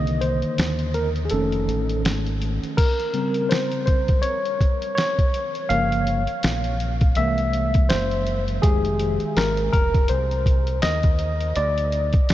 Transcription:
Already playing: fingered electric bass C2, tine electric piano D3 D#3 A#3 D#5
0.07 closed hi-hat
0.21 tine electric piano C5, closed hi-hat
0.42 muted fingered electric bass stroke, closed hi-hat
0.58 fingered electric bass D#2, snare, closed hi-hat
0.79 closed hi-hat
0.94 tine electric piano A#4, closed hi-hat
1.16 closed hi-hat
1.25 tine electric piano G#4
1.30 fingered electric bass F1, tine electric piano D#3 A3 C#4 A4, closed hi-hat
1.52 closed hi-hat
1.68 fingered electric bass A1, closed hi-hat
1.89 closed hi-hat
2.05 fingered electric bass G#1, snare, closed hi-hat
2.26 closed hi-hat
2.42 closed hi-hat
2.63 muted fingered electric bass stroke, closed hi-hat
2.77 tine electric piano A#4, kick, closed hi-hat, crash
3.00 closed hi-hat
3.13 tine electric piano C#3 G3 C4, closed hi-hat
3.34 closed hi-hat
3.49 tine electric piano C5, snare, closed hi-hat
3.72 closed hi-hat
3.86 tine electric piano C5, kick, closed hi-hat
4.08 kick, closed hi-hat
4.22 tine electric piano C#5, closed hi-hat
4.45 closed hi-hat
4.61 kick, closed hi-hat
4.82 closed hi-hat
4.95 tine electric piano C#5, snare, closed hi-hat
5.19 kick, closed hi-hat
5.34 closed hi-hat
5.55 closed hi-hat
5.69 fingered electric bass G1, tine electric piano C#3 F3 A#3 F5, closed hi-hat
5.92 closed hi-hat
6.07 closed hi-hat
6.27 closed hi-hat
6.43 fingered electric bass A#1, snare, closed hi-hat
6.64 closed hi-hat
6.80 closed hi-hat
7.01 kick, closed hi-hat
7.15 fingered electric bass C2, tine electric piano E3 G#3 A#3 E5, closed hi-hat
7.38 closed hi-hat
7.53 closed hi-hat
7.74 kick, closed hi-hat
7.89 fingered electric bass F#1, tine electric piano C5, snare, closed hi-hat
8.11 closed hi-hat
8.27 closed hi-hat
8.48 closed hi-hat
8.62 fingered electric bass F1, tine electric piano D#3 G#3 G4 G#4, kick, closed hi-hat
8.85 closed hi-hat
8.99 closed hi-hat
9.20 muted fingered electric bass stroke, closed hi-hat
9.37 fingered electric bass G#1, tine electric piano A#4, snare, closed hi-hat
9.57 closed hi-hat
9.73 fingered electric bass F1, tine electric piano A#4, kick, closed hi-hat
9.95 kick, closed hi-hat
10.08 fingered electric bass C2, tine electric piano C5, closed hi-hat
10.31 closed hi-hat
10.46 kick, closed hi-hat
10.67 closed hi-hat
10.82 fingered electric bass D#2, tine electric piano D#5, snare, closed hi-hat
11.03 kick, closed hi-hat
11.19 closed hi-hat
11.41 closed hi-hat
11.56 fingered electric bass D2, tine electric piano D5, closed hi-hat
11.78 closed hi-hat
11.92 closed hi-hat
12.13 kick, closed hi-hat
12.29 fingered electric bass C2, snare, closed hi-hat

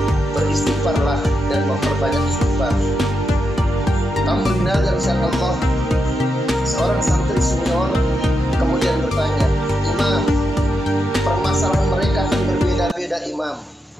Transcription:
Already playing: fingered electric bass G1, string machine D3 G3 A#3 G4, analog polysynth D4 G4 A#4
0.08 synth pluck D3, kick, closed hi-hat
0.37 fingered electric bass G1, synth pluck G3, closed hi-hat
0.66 fingered electric bass G1, synth pluck A#3, snare, closed hi-hat
0.96 fingered electric bass G1, synth pluck D4, kick, closed hi-hat
1.25 fingered electric bass G1, synth pluck D5, kick, closed hi-hat
1.54 fingered electric bass G2, synth pluck G5, closed hi-hat
1.83 fingered electric bass G1, synth pluck A#5, snare, clap, closed hi-hat
2.12 fingered electric bass F1, string machine F4, synth pluck D6, open hi-hat
2.41 fingered electric bass G1, synth pluck D3, kick, closed hi-hat
2.70 fingered electric bass G1, synth pluck G3, kick, closed hi-hat
2.99 fingered electric bass G1, synth pluck A#3, snare, closed hi-hat
3.29 fingered electric bass G1, synth pluck D4, kick, closed hi-hat
3.58 fingered electric bass G1, synth pluck D5, kick, closed hi-hat
3.87 fingered electric bass G2, synth pluck G5, kick, closed hi-hat
4.16 fingered electric bass G1, synth pluck A#5, closed hi-hat, high tom
4.31 mid tom
4.45 fingered electric bass A#1, synth pluck D6, mid tom, open hi-hat
4.60 floor tom
4.74 fingered electric bass C2, synth pluck D#3, string machine D#3 C4 G4, analog polysynth C4 D#4 A#4, kick, closed hi-hat
5.03 fingered electric bass C2, synth pluck G3, closed hi-hat
5.33 fingered electric bass C2, synth pluck A#3, snare, closed hi-hat
5.62 fingered electric bass C2, synth pluck C4, kick, closed hi-hat
5.91 fingered electric bass C2, synth pluck D#4, kick, closed hi-hat
6.20 fingered electric bass C3, synth pluck G4, closed hi-hat
6.49 fingered electric bass C2, synth pluck A#4, snare, clap, closed hi-hat
6.78 fingered electric bass A#1, synth pluck C5, open hi-hat
7.07 fingered electric bass C2, synth pluck D#3, string machine F4, kick, closed hi-hat
7.36 fingered electric bass C2, synth pluck G3, kick, closed hi-hat
7.66 fingered electric bass C2, synth pluck A#3, snare, closed hi-hat
7.95 fingered electric bass C2, synth pluck C4, kick, closed hi-hat
8.24 fingered electric bass C2, synth pluck D#4, kick, closed hi-hat
8.53 fingered electric bass C3, synth pluck G4, kick, closed hi-hat
8.82 fingered electric bass C2, synth pluck A#4, snare, clap, closed hi-hat
9.11 fingered electric bass G1, string machine D3 G3 G4, analog polysynth D4 G4 A#4, synth pluck D6, open hi-hat
9.40 synth pluck D3, kick, closed hi-hat
9.69 fingered electric bass G1, synth pluck G3, closed hi-hat
9.99 fingered electric bass G1, synth pluck A#3, snare, closed hi-hat
10.28 fingered electric bass G1, synth pluck D4, kick, closed hi-hat
10.57 fingered electric bass G1, synth pluck D5, kick, closed hi-hat
10.86 fingered electric bass G2, synth pluck G5, closed hi-hat
11.15 fingered electric bass G1, synth pluck A#5, snare, clap, closed hi-hat
11.44 fingered electric bass F1, string machine F4, synth pluck D6, open hi-hat
11.73 fingered electric bass G1, synth pluck D3, kick, closed hi-hat
12.03 fingered electric bass G1, synth pluck G3, kick, closed hi-hat
12.32 fingered electric bass G1, synth pluck A#3, snare, closed hi-hat
12.61 fingered electric bass G1, synth pluck D4, kick, closed hi-hat

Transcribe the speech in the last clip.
beristighfarlah dan memperbanyak istighfar. Kamu melinal yang sang Allah, seorang santri senior kemudian bertanya, Imam, permasalahan mereka akan berbeda-beda imam.